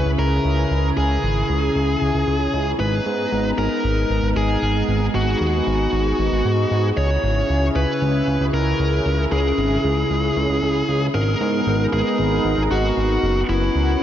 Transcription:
0.00 2.76 C#3 medium
0.00 2.76 C#4 medium
0.00 2.76 E4 medium
0.00 2.76 G#4 medium
0.06 0.16 C#2 medium
0.19 0.40 C#2 medium
0.19 0.87 A#4 medium
0.45 0.66 C#2 medium
0.71 0.92 C#2 medium
0.97 1.18 C#2 medium
0.97 2.69 G#4 medium
1.24 1.44 G#1 medium
1.50 1.70 C#2 medium
1.76 1.96 C#2 medium
2.02 2.12 C#2 loud
2.15 2.25 C#2 medium
2.28 2.48 C#2 medium
2.54 2.74 C#2 medium
2.80 3.01 G#1 loud
2.80 6.93 G#3 medium
2.80 6.93 B3 medium
2.80 6.93 D#4 medium
2.80 3.48 B4 medium
2.80 4.87 A#5 medium
3.06 3.27 G#2 loud
3.32 3.53 G#1 medium
3.58 3.68 G#1 medium
3.58 4.26 A#4 medium
3.84 4.05 G#1 medium
4.10 4.21 G#1 medium
4.23 4.34 G#1 medium
4.37 4.57 G#1 medium
4.37 5.04 G#4 medium
4.63 4.83 G#1 medium
4.89 5.09 G#1 medium
4.89 11.11 G#4 medium
5.15 5.35 G#1 medium
5.15 6.87 F#4 medium
5.41 5.61 D#2 medium
5.67 5.87 G#1 loud
5.93 6.14 G#1 medium
6.19 6.29 G#1 loud
6.32 6.42 G#1 medium
6.45 6.66 G#2 loud
6.71 6.92 G#2 medium
6.97 7.18 C#2 medium
6.97 11.11 C#3 medium
6.97 11.11 C#4 medium
6.97 11.11 E4 medium
6.97 7.65 C#5 medium
7.24 7.44 G#1 medium
7.50 7.70 C#2 medium
7.76 7.86 C#2 medium
7.76 8.44 B4 medium
8.02 8.22 C#2 medium
8.28 8.38 C#2 medium
8.41 8.51 C#2 loud
8.54 8.74 C#2 medium
8.54 9.22 A#4 medium
8.80 9.00 C#2 medium
9.06 9.27 C#2 medium
9.32 9.53 C#2 medium
9.32 11.04 G#4 medium
9.58 9.79 G#1 medium
9.84 10.05 C#2 loud
10.10 10.31 C#2 medium
10.37 10.47 C#2 loud
10.50 10.60 C#2 medium
10.63 10.83 C#2 medium
10.89 11.09 C#2 loud
11.15 11.35 G#1 loud
11.15 13.21 G#3 medium
11.15 13.21 B3 medium
11.15 13.21 D#4 medium
11.15 11.83 A#4 medium
11.15 13.21 A#4 medium
11.41 11.61 G#2 medium
11.67 11.87 G#1 loud
11.93 12.03 G#1 medium
11.93 12.61 G#4 medium
12.19 12.40 G#1 medium
12.45 12.55 G#1 medium
12.58 12.69 G#1 medium
12.71 12.92 G#1 loud
12.71 13.39 F#4 medium
12.97 13.18 G#1 medium
13.23 13.44 F#1 medium
13.23 14.02 B3 medium
13.23 14.02 C#4 medium
13.23 14.02 F#4 medium
13.49 13.70 F#1 medium
13.49 14.02 E4 medium
13.76 13.96 C#2 medium

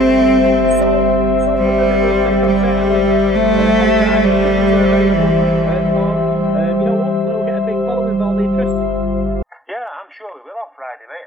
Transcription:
0.00 6.90 G1 medium
0.00 9.43 G3 medium
0.00 1.12 C4 loud
0.00 6.96 G4 medium
0.00 8.89 C5 medium
0.00 8.61 E5 medium
1.59 2.43 G3 medium
2.46 3.36 G3 medium
3.35 4.26 A3 medium
4.24 5.15 G3 medium
5.13 6.04 E3 medium
6.95 9.43 G1 medium
7.77 9.43 F4 medium

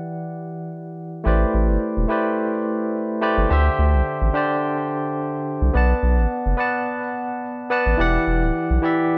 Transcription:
0.00 1.22 E3 medium
0.00 1.23 E4 medium
0.00 1.23 G4 medium
0.00 1.23 D5 medium
0.00 1.24 F#5 medium
1.24 1.45 A1 medium
1.24 2.06 A3 medium
1.24 2.06 E4 medium
1.24 2.07 G4 medium
1.24 2.07 B4 medium
1.24 2.08 C5 medium
1.24 2.08 D5 medium
1.54 1.71 A1 medium
1.69 1.78 G1 medium
1.97 2.06 E1 loud
2.08 3.18 A3 medium
2.08 3.19 E4 medium
2.08 3.19 G4 medium
2.08 3.19 B4 medium
2.08 3.20 C5 medium
2.08 3.20 D5 medium
3.21 3.47 A3 medium
3.21 3.47 E4 medium
3.21 3.47 G4 medium
3.21 3.47 B4 medium
3.21 3.48 C5 medium
3.21 3.48 D5 loud
3.38 3.46 G1 medium
3.49 3.69 D2 medium
3.49 4.31 D3 medium
3.49 4.31 D4 medium
3.49 4.32 G4 medium
3.49 4.32 C5 medium
3.49 4.33 E5 loud
3.79 3.95 D2 medium
3.94 4.02 C2 medium
4.22 4.30 A1 loud
4.33 5.71 D3 medium
4.33 5.71 D4 medium
4.33 5.72 G4 medium
4.33 5.72 C5 medium
4.33 5.73 D5 medium
5.62 5.70 C2 medium
5.73 5.94 B1 loud
5.73 6.55 B3 medium
5.73 6.56 B4 medium
5.73 6.56 D5 medium
5.73 6.57 F#5 medium
5.73 6.57 A5 medium
6.03 6.19 B1 medium
6.18 6.26 A1 medium
6.46 6.54 F#1 loud
6.57 7.67 B3 medium
6.57 7.67 B4 medium
6.57 7.68 D5 medium
6.57 7.68 F#5 medium
6.57 7.69 A5 medium
7.70 7.96 B3 medium
7.70 7.96 B4 medium
7.70 7.96 D5 medium
7.70 7.96 F#5 medium
7.70 7.97 A5 loud
7.86 7.95 A1 medium
7.97 8.18 E1 loud
7.97 8.79 E3 medium
7.97 8.80 E4 medium
7.97 8.80 G4 medium
7.97 8.81 D5 medium
7.97 8.81 F#5 loud
8.27 8.44 E1 medium
8.42 8.51 D1 medium
8.70 8.79 B1 loud
8.82 9.17 E3 medium
8.82 9.17 E4 medium
8.82 9.17 G4 medium
8.82 9.17 D5 medium
8.82 9.17 E5 medium

